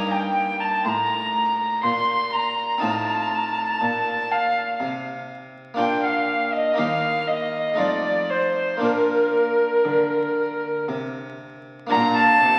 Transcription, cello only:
Already playing: G2
0.85 A2
1.84 A#2
2.82 A2
3.82 A#2
4.80 C3
5.79 A#2
6.79 D#2
7.79 F2
8.82 A#2
9.85 D3
10.89 C3
11.91 A#2
12.41 C3

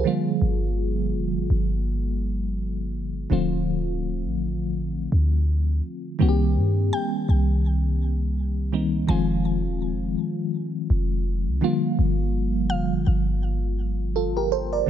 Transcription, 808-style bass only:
0.42 G1
1.14 F1
1.35 G1
1.50 G1
3.31 D1
4.25 A1
5.12 D2
6.21 C2
6.57 G2
7.29 C2
9.09 F1
9.67 D#1
9.92 F1
10.90 F1
11.47 C2
11.99 G1
12.71 F1
12.92 G1
13.07 G1

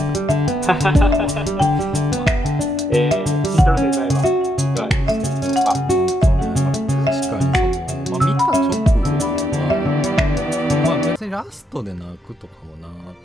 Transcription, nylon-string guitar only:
Already playing: D3
0.15 G3
0.29 D3
0.48 B3
0.80 D3
0.95 D4
1.28 D3
1.46 G3
1.61 D3
1.79 G3
1.93 D3
2.12 B3
2.45 D3
2.59 D4
2.92 D3
3.11 G3
3.26 D3
3.44 G3
3.58 C#3
3.77 C#4
4.10 C#3
4.24 F#4
4.58 C#3
4.76 A3
4.91 C#3
5.09 A3
5.23 C#3
5.42 C#4
5.75 C#3
5.89 F#4
6.23 C#3
6.41 A3
6.55 C#3
6.74 A3
6.88 C#3
7.07 C#4
7.40 C#3
7.55 F#4
7.88 C#3
8.06 F#3
8.21 C#3
8.54 C#4
8.72 A3
9.05 D3
9.20 D4
9.52 D3
9.71 G3
9.85 D3
10.04 G3
10.18 D3
10.37 B3
10.70 D3
10.84 D4

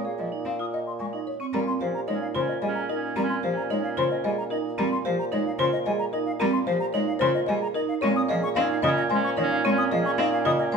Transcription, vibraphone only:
0.05 G#4
0.32 D#4
0.59 F4
1.13 D#4
1.40 C4
1.54 C4
1.81 G4
2.08 D#4
2.34 F4
2.62 G#4
2.89 D#4
3.16 C4
3.43 G4
3.70 D#4
3.97 F4
4.24 G#4
4.51 D#4
4.78 C4
5.05 G4
5.32 D#4
5.59 F4
5.86 G#4
6.13 D#4
6.40 C4
6.67 G4
6.94 D#4
7.21 F4
7.48 G#4
7.75 D#4
8.02 C4
8.29 G#4
8.57 D#4
8.84 F4
9.11 C5
9.37 D#4
9.65 C4
9.91 G#4
10.18 D#4
10.45 F4
10.72 C5

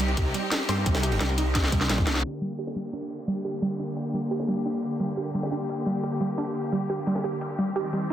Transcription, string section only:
Already playing: C4 D#4 G4
2.24 D3 A#3 G4
7.76 D#3 C4

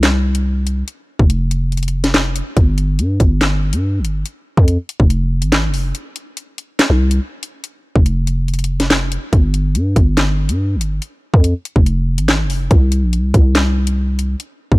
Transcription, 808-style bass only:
Already playing: C2
1.19 F1
2.57 G1
2.99 G2
3.20 G1
3.73 G2
3.99 G1
4.57 F2
5.00 F1
5.42 G#1
5.68 F1
6.90 C2
7.96 F1
9.33 G1
9.75 G2
9.96 G1
10.49 G2
10.75 G1
11.34 F2
11.76 F1
12.18 G#1
12.44 F1
12.71 C2
13.02 A#1
13.18 C2
13.34 C2
14.72 F1

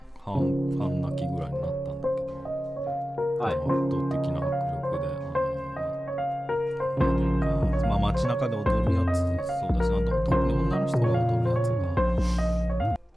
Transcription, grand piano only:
0.38 C5
0.80 D#5
1.11 C#5
1.21 F5
1.52 C5
1.63 C#5
2.04 C5
2.45 D#5
2.76 C#5
2.87 F5
3.18 A#4
3.49 C5
3.69 C5
4.11 D#5
4.42 C#5
4.52 F5
4.83 C5
4.94 C#5
5.35 C5
5.76 D#5
6.08 C#5
6.18 F5
6.49 A#4
6.80 C5
7.01 C5
7.42 D#5
7.73 C#5
7.83 F5
8.14 C5
8.25 C#5
8.66 C5
9.08 D#5
9.38 C#5
9.49 F5
9.80 A#4
10.11 C5
10.32 C5
10.73 D#5
11.04 C#5
11.14 F5
11.45 C5
11.56 C#5
11.97 C5
12.38 D#5
12.70 C#5
12.80 F5

